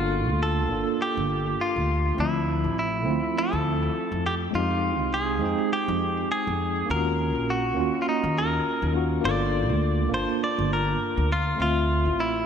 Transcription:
Already playing: G1 A#3 D4 F4 A4
0.29 D2
0.43 A4
0.68 G1 A#3 D4
0.72 F4 A4
1.02 G4
1.17 G1
1.61 F4
1.76 D2
2.15 D2 A3 C4
2.19 F3 E4
2.64 A1
2.79 E4
3.03 D2 A3 C4
3.08 E4 F4
3.38 A4
3.53 D2
4.12 F2
4.26 G4
4.51 F2 G#3 C4
4.55 D#4 F4 G4
5.00 C2
5.14 G#4
5.39 F2 G#3 C4
5.43 D#4 G5
5.73 G4
5.88 F2
6.32 G#4
6.47 F2
6.86 D#2 A#3 C#4
6.90 F4 F#4 A#4
7.35 A#1
7.50 F#4
7.74 D#2 A#3 C#4
7.79 F4 F#4
8.02 F4
8.09 D#4
8.23 D#2
8.38 A#4
8.82 D#2
8.93 A#3 C#4 F4 F#4
9.21 G1 A#3 D4
9.25 F4 A4 D5
9.71 D2
10.09 G1 A#3 D4
10.14 F4 C5 A5
10.44 D5
10.58 G1
10.73 A#4
11.17 D2
11.32 F4
11.56 D2 A3 C4
11.61 F4 E5
12.06 A1
12.20 E4

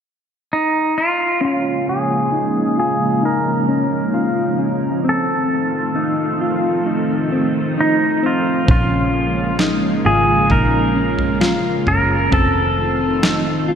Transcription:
0.53 D#4
0.98 F4
1.41 C#3 F3 G#3 A#3 C#4 F4
1.89 G#4
2.32 D#4
2.77 F4 G#4
3.23 D#4 A#4
3.68 C#4
4.14 F4
4.59 C#4
5.05 D#3 A3 C4 F4
5.09 A4
5.96 D#4
6.41 F4
6.86 D#4
7.32 C4
7.78 D#4
8.23 C4 F4
8.68 A#1 C#3 G#3 A#3 C#4 F4, kick, floor tom
9.59 D#4, snare
10.05 G#1 F4 G#4
10.50 A#1 D#4 A#4, kick, floor tom
10.95 C#4
11.19 floor tom
11.41 F4, snare
11.87 F#1 C#4 A#4, floor tom
12.32 F1 D#3 A3 C4 A4, kick, floor tom
13.23 D#4, snare
13.68 A1 F4

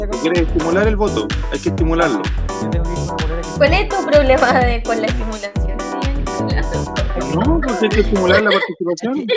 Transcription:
0.12 E4 F#4 B4 C5, open hi-hat
0.25 A3 C4 E4 F#4, closed hi-hat
0.36 kick, clap, closed hi-hat
0.48 D1, muted clean electric guitar stroke, closed hi-hat
0.59 F#2 A3 C4 E4 F#4 B4 C5 D5, clap, open hi-hat
0.72 F#2, closed hi-hat
0.83 G2, kick, closed hi-hat
0.96 E2
1.07 E2 A3 D4 E4 G4 B4, open hi-hat
1.20 G1, closed hi-hat
1.31 G1, kick, clap, open hi-hat
1.43 E4 A4 B4
1.54 G2, open hi-hat
1.67 G2, muted clean electric guitar stroke, closed hi-hat
1.78 E2 G3 D4 E4 F#4 B4, kick, closed hi-hat
2.02 F#4 G4 D5, open hi-hat
2.14 G3 D4 E4 F#4 B4, closed hi-hat
2.25 kick, clap, closed hi-hat
2.37 E1, muted clean electric guitar stroke, closed hi-hat
2.49 A2 G3 D4 E4 F#4 G4 B4 D5 F#5, open hi-hat
2.61 A2, closed hi-hat
2.72 D2, muted clean electric guitar stroke, kick, closed hi-hat
2.84 D2 G3 D4 E4 F#4 B4, open hi-hat
2.96 D2, open hi-hat
3.08 E1 G3 D4 E4 F#4 B4, closed hi-hat
3.20 E1, kick, clap, closed hi-hat
3.32 F#4 G4 D5
3.43 E2 G3 D4 E4 F#4 B4, open hi-hat
3.56 E2, muted clean electric guitar stroke, closed hi-hat
3.67 D2 A3 C4 E4 F#4 B4, kick, closed hi-hat
3.90 E4 F#4 B4 C5, open hi-hat
4.03 A3 C4 E4 F#4, closed hi-hat
4.14 kick, clap, closed hi-hat
4.26 D1, muted clean electric guitar stroke, closed hi-hat
4.37 F#2 A3 C4 E4 F#4 B4 C5 D5, clap, open hi-hat
4.50 F#2, closed hi-hat
4.61 G2, muted clean electric guitar stroke, kick, closed hi-hat
4.85 A3 D4 E4 G4 B4, open hi-hat
4.97 B2, closed hi-hat
5.09 B2, kick, clap, open hi-hat
5.21 E4 A4 B4
5.32 open hi-hat
5.44 muted clean electric guitar stroke, closed hi-hat
5.55 E2 G3 D4 E4 F#4 B4, kick, closed hi-hat
5.79 F#4 G4 D5, open hi-hat
5.91 G3 D4 E4 F#4 B4, closed hi-hat
6.03 kick, clap, closed hi-hat
6.15 E1, muted clean electric guitar stroke, closed hi-hat
6.26 A2 G3 D4 E4 F#4 G4 B4 D5 F#5, open hi-hat
6.39 A2, closed hi-hat
6.50 D2, muted clean electric guitar stroke, kick, closed hi-hat
6.62 D2 G3 D4 E4 F#4 B4, open hi-hat
6.74 D2, open hi-hat
6.86 E1 G3 D4 E4 F#4 B4, closed hi-hat
6.97 E1, kick, clap, closed hi-hat
7.10 F#4 G4 D5
7.21 E2 G3 D4 E4 F#4 B4, open hi-hat
7.33 E2, muted clean electric guitar stroke, closed hi-hat
7.44 D2 A3 C4 E4 F#4 B4, kick, closed hi-hat
7.68 E4 F#4 B4 C5, open hi-hat
7.80 A3 C4 E4 F#4, closed hi-hat
7.92 kick, clap, closed hi-hat
8.04 D1, muted clean electric guitar stroke, closed hi-hat
8.15 F#2 A3 C4 E4 F#4 B4 C5 D5, clap, open hi-hat
8.28 F#2, closed hi-hat

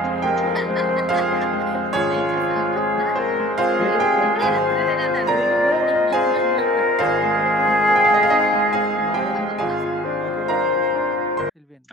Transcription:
Already playing: F1 F2 G#3 C4 F4 G#4 C5 F5
0.04 C4
0.22 G#3 G4 A#4 G5
0.46 C4
0.67 G#3 C5
0.89 C4
1.09 G#3 F4 G#4 C5 F5
1.32 C4
1.53 G#3
1.75 C4
1.93 G#1 C#4 F4 G#4 C#5
2.16 G#3
2.36 C4
2.56 G#3
2.76 C4 G#4
2.97 G#3
3.16 C4 A#4 C5
3.39 G#3
3.58 C4 F4 G#4 C5 F5
3.81 G#3
4.00 C4 G4 G5
4.24 G#3
4.42 G#1 G#4 C5 F5 G#5
4.66 F4
4.87 C4
5.09 F4
5.27 C4 A#4 D5 A#5
5.50 F4
5.72 C4 D#5
5.94 F4
6.12 C4 G#4 C5 F5 G#5
6.36 F4
6.58 C4 A#4
6.79 F4
6.99 G#1 F4 G#4 C5 F5
7.23 G#3
7.45 C4
7.68 G#3
7.89 C4
7.96 G5
8.05 F5
8.11 G#3 D#5
8.23 F5
8.30 C4 D#4 D#5
8.53 G#3
8.73 C4 G#4 F5 G#5
8.96 G#3
9.14 C4 G4 G5
9.39 G#3
9.58 G#1 F4 G#4 F5 G#5
9.83 F4
10.04 D4 C5
10.28 F4
10.48 D4 A#4 F5 A#5
10.72 F4
10.95 D4
11.18 F4
11.37 G1 A#4 C5 C6

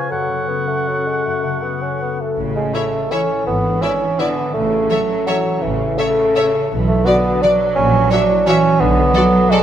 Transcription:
Already playing: C#3 F3 G#3 G#4 B4 C#5
0.10 F#2 F#3 A4 F#5 C#6
0.29 C#3
0.48 B3 C#4
0.68 A3 A4
0.88 F#3 C#4
1.06 G#3 A4
1.25 F#2 A3
1.43 C#3 A3
1.63 B3 C#4
1.82 C#4 A4
2.02 B3 C#4
2.21 A3 A4
2.39 A1 A2 C#3
2.56 G#3 A3
2.74 A3 E4 C#5 E5
2.93 A4
3.11 E3 C#4 E4 C#5 E5
3.30 A4
3.47 G#1 G#2 B3
3.65 D4
3.82 C#4 E4 D5 E5
4.02 D5
4.19 D3 B3 E4 D5 E5
4.37 D5
4.54 A1 A2 C#3 A3
4.73 C#4
4.90 F#3 A4 C#5 E5
5.09 C#5
5.26 E3 F#3 A4 C#5 E5
5.45 C#5
5.62 A1 A2 C#3 E3
5.81 C#4
5.98 C#3 A3 A4 C#5 E5
6.19 C#5
6.36 A4 C#5 E5
6.54 C#5
6.72 B1 B2 E3
6.87 A3 B3
7.05 D3 B3 F#4 D5
7.25 B4
7.42 F#3 D4 F#4 D5
7.61 B4
7.76 A#1 A#2 C#4
7.95 F#3
8.10 D4 F#4 C#5 E5
8.31 E4
8.46 E3 C#4 F#4 C#5 E5
8.65 F#4
8.80 B1 B2 D3 B3
8.98 F#3
9.15 F#3 F#4 A4 D5
9.33 F#4
9.50 G#3 F#4 A4 D5

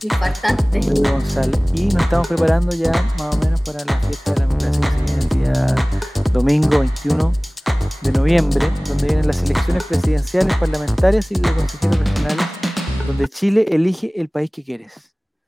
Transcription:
0.01 closed hi-hat, shaker
0.11 kick, clap, closed hi-hat, shaker
0.25 G1, open hi-hat, shaker
0.35 open hi-hat
0.48 G1, closed hi-hat, shaker
0.59 kick, closed hi-hat, shaker
0.72 G1, shaker
0.82 open hi-hat
0.96 closed hi-hat, shaker
1.06 kick, clap, closed hi-hat, shaker
1.20 shaker
1.29 open hi-hat
1.43 F1, closed hi-hat, shaker
1.53 F1, kick, closed hi-hat, shaker
1.67 shaker
1.77 open hi-hat
1.90 closed hi-hat, shaker
2.00 kick, clap, closed hi-hat, shaker
2.14 C2, open hi-hat, shaker
2.24 cross-stick, open hi-hat
2.37 F2, closed hi-hat, shaker
2.48 kick, closed hi-hat, shaker
2.61 shaker
2.71 open hi-hat
2.85 F1, closed hi-hat, shaker
2.95 kick, clap, closed hi-hat, shaker
3.09 shaker
3.18 open hi-hat
3.32 A1, closed hi-hat, shaker
3.42 kick, closed hi-hat, shaker
3.56 shaker
3.66 open hi-hat
3.79 closed hi-hat, shaker
3.89 kick, clap, closed hi-hat, shaker
4.03 G1, open hi-hat, shaker
4.13 open hi-hat
4.26 G2, closed hi-hat, shaker
4.37 kick, closed hi-hat, shaker
4.50 D2, shaker
4.60 open hi-hat
4.73 closed hi-hat, shaker
4.84 kick, clap, closed hi-hat, shaker
4.97 shaker
5.07 open hi-hat
5.21 D1, closed hi-hat, shaker
5.31 C2, kick, closed hi-hat, shaker
5.45 shaker
5.55 open hi-hat
5.68 closed hi-hat, shaker
5.78 kick, clap, closed hi-hat, shaker
5.92 G1, open hi-hat, shaker
6.02 cross-stick, open hi-hat
6.15 G1, closed hi-hat, shaker
6.26 kick, closed hi-hat, shaker
6.39 shaker
6.49 open hi-hat
6.62 C2, closed hi-hat, shaker
6.73 kick, clap, closed hi-hat, shaker
6.87 shaker
6.96 open hi-hat
7.10 E2, closed hi-hat, shaker
7.20 kick, closed hi-hat, shaker
7.34 shaker
7.44 open hi-hat
7.57 closed hi-hat, shaker
7.67 kick, clap, closed hi-hat, shaker
7.81 G1, open hi-hat, shaker
7.91 open hi-hat
8.04 G1, closed hi-hat, shaker
8.15 kick, closed hi-hat, shaker
8.28 G1, shaker
8.38 open hi-hat
8.51 closed hi-hat, shaker
8.62 kick, clap, closed hi-hat, shaker
8.76 shaker
8.85 open hi-hat
8.99 F1, closed hi-hat, shaker
9.09 F1, kick, closed hi-hat, shaker
9.23 shaker
9.33 open hi-hat
9.46 closed hi-hat, shaker
9.56 kick, clap, closed hi-hat, shaker
9.70 C2, open hi-hat, shaker
9.80 cross-stick, open hi-hat
9.93 F2, closed hi-hat, shaker
10.04 kick, closed hi-hat, shaker
10.17 shaker
10.27 open hi-hat
10.40 F1, closed hi-hat, shaker
10.51 kick, clap, closed hi-hat, shaker
10.65 shaker
10.74 open hi-hat
10.88 A1, closed hi-hat, shaker
10.98 kick, closed hi-hat, shaker
11.12 shaker
11.22 open hi-hat
11.35 kick, closed hi-hat, shaker
11.45 kick, clap, closed hi-hat, shaker
11.59 G1, open hi-hat, shaker
11.69 open hi-hat
11.82 G2, closed hi-hat, shaker
11.92 kick, snare, closed hi-hat, shaker
12.06 snare, shaker
12.16 G1, snare, open hi-hat
12.29 snare, closed hi-hat, shaker
12.40 snare, clap, closed hi-hat, shaker
12.53 shaker
12.63 snare, open hi-hat
12.77 snare, closed hi-hat, shaker
12.87 C2
13.00 cross-stick

